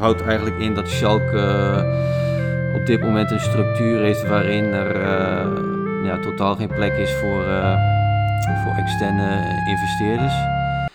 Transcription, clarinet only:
0.06 A4
0.92 C5
1.74 D5
2.39 C5
3.02 E5
3.43 D5
4.24 C5
5.05 A4
5.44 G4
5.86 A4
6.69 C5
7.62 F5
8.47 G5
8.91 G#5
10.18 F5

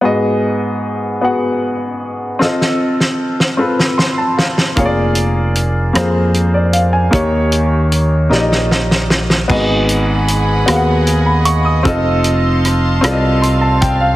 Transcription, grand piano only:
0.01 G#2 B3 F#4 G#4 D#5
1.21 B3 F#4 G#4 F#5
2.39 C4 F4 A4 D#5
3.57 C4 F4 A4 B4
3.98 C6
4.18 A5
4.37 F5
4.76 A#3 F4 G#4 C#5
4.85 D5
5.93 A#3 F4 G#4 C5
6.54 D5
6.73 F5
6.93 G#5
7.11 D#3 A#3 D#4 G4 C#5
8.29 A#3 D#4 G4 D5
8.39 D#5
9.48 G#2 B3 F#4 G#4 D#5
10.66 B3 F#4 G#4 F5
10.76 F#5
11.26 B5
11.45 C#6
11.65 D#6
11.83 C4 F4 A4 D#5
13.01 C4 F4 A4 D5
13.11 D#5
13.42 C6
13.61 A5
13.81 G5
14.01 F5

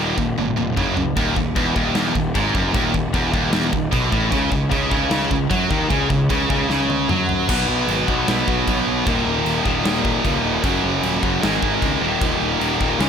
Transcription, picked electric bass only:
Already playing: D#1
0.18 D#1
0.38 G#1
0.58 F1
0.77 F#1
1.17 D#1
1.36 D#1
1.57 E1
1.76 D#1
1.95 E1
2.15 D#1
2.35 G#1
2.55 F#1
2.74 D#1
2.94 D#1
3.14 E1
3.33 D#1
3.53 E1
3.73 D#1
3.93 B1
4.12 A1
4.32 C#2
4.51 C#2
4.71 C#2
4.91 C#2
5.11 C#2
5.31 C#2
5.51 F#2
5.71 D#2
5.90 C#2
6.10 C#2
6.30 C#2
6.50 C#2
6.69 C#2
7.09 F#2
7.49 B1
7.68 B1
7.88 G#1
8.08 B1
8.29 B1
8.48 B1
8.67 B1
8.87 B1
9.07 D#1
9.26 D#1
9.45 D#1
9.66 D#1
9.84 D#1
10.25 C#2
10.43 D#1
10.64 F#1
10.84 F#1
11.04 D#1
11.23 F#1
11.43 G#1
11.63 G#1
11.82 C#2
12.02 D#1
12.21 D#1
12.41 D#1
12.61 D#1
12.81 D#1
12.99 C#2

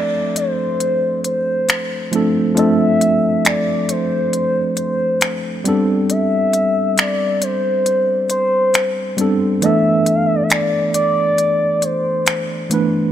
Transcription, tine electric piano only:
Already playing: F3 A3 C4 D4 A4
2.11 F3 A3 C4 D4
2.16 A4
2.55 F3 A3 C4 D4
2.59 A4
5.64 G3 B3 C4 D4
5.69 A4
9.17 G3 B3 C4 D4
9.21 A4
9.61 E3 A3 B3 D4
9.66 A4
12.69 E3 A3 B3 D4
12.74 B4

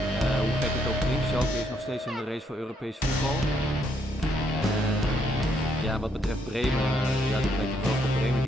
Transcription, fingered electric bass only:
Already playing: G1
0.21 C1
0.61 D1
1.01 C1
3.03 C1
3.42 D1
3.82 C1
4.22 D#1
4.62 G#1
5.03 C1
5.43 D#1
5.83 C1
6.64 C2
7.44 G1
7.84 C2

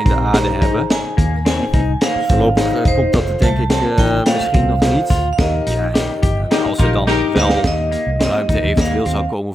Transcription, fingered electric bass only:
0.06 A#1
0.62 G#1
1.18 D#2
1.74 C2
2.16 muted fingered electric bass stroke
2.30 G#1
2.86 E1
3.14 F1
3.42 C2
3.98 A1
4.40 muted fingered electric bass stroke
4.54 C2
5.10 D2
5.39 D#2
5.67 A#1
6.23 G1
6.66 muted fingered electric bass stroke
6.80 A#1
7.36 D2
7.64 D#2
8.07 C2
8.49 D2
8.64 D#2
8.77 D#2
9.06 D#2

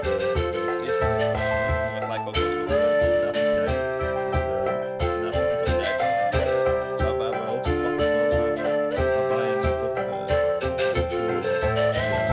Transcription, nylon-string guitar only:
Already playing: F2
1.01 A2
2.36 D3
2.69 A3
3.01 F4
3.34 A3
3.68 C3
4.02 G3
4.34 G4
4.68 G3
5.01 F2
5.34 C3
5.67 C4
6.01 C3
6.33 C3
6.66 G3
6.99 G4
7.32 G3
7.66 D3
7.99 A3
8.32 F4
8.65 A3
8.97 C3
9.30 G3
9.63 G4
9.97 G3
10.30 F2
10.62 C3
10.96 C4
11.28 C3
11.63 A2
11.95 E3

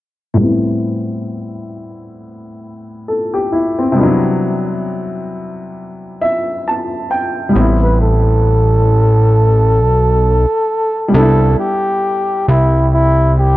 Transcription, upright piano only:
0.34 A2 G3
0.39 B3 C4
0.45 E4
3.08 A4
3.34 G4
3.52 E4
3.79 C4
3.92 C3 G3
3.97 B3 D4
4.01 F#3 D#4
4.07 E4
6.21 E5
6.68 A5
7.11 G5
7.49 G3 B3
7.56 C4 E4
11.08 G3 B3
11.16 D4 E4

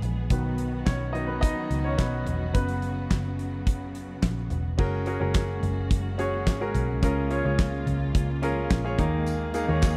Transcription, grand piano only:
Already playing: E3 G#3 B3 C#4 C#5
0.30 D#3 F#3 B3
0.86 C#4 C#5
1.13 D#3 F#3 B3 D#4 D#5
1.27 B3 B4
1.41 D#4 D#5
1.84 C#4 C#5
1.97 B3 B4
2.54 C#3 F#3 B3 B4
4.78 C#4 F#4 G#4 A#4
5.06 C#4 F#4 G#4 A#4
5.20 C#4 F#4 G#4 A#4
6.18 C#4 F#4 G#4 C#5
6.60 C#4 F#4 G#4 A#4
7.03 C#3 C#4 F4 G#4 A#4
7.30 C#4 F4 G#4 C#5
7.45 C#4 F4 G#4 C#5
8.42 C#4 F4 G#4 A#4
8.84 C#4 F4 G#4 C#5
8.98 D#3 A#3 D#4 G#4 A#4
9.54 A#3 D#4 G#4 A#4
9.68 A#3 D#4 G#4 C#5

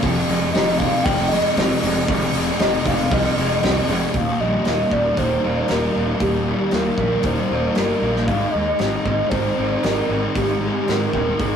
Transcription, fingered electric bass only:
0.03 F1
0.29 F1
0.56 F1
1.05 F1
1.57 F1
1.83 F1
2.09 F1
2.33 F1
2.61 F1
2.86 F1
3.11 C2
3.37 F1
3.63 C2
3.89 F1
4.14 D#1
4.40 A#1
4.66 D#1
4.92 D#1
5.18 D#1
5.45 D#1
5.70 D#1
5.96 D#1
6.20 D#1
6.72 D#2
6.97 A#1
7.23 D#1
7.50 D#1
7.76 G1
8.02 A#1
8.28 G#1
8.54 D#2
8.80 G#1
9.05 G#1
9.31 G#1
9.58 G#1
9.84 G#1
10.09 G#1
10.36 G#1
10.89 G#2
11.14 D#1
11.40 G#1

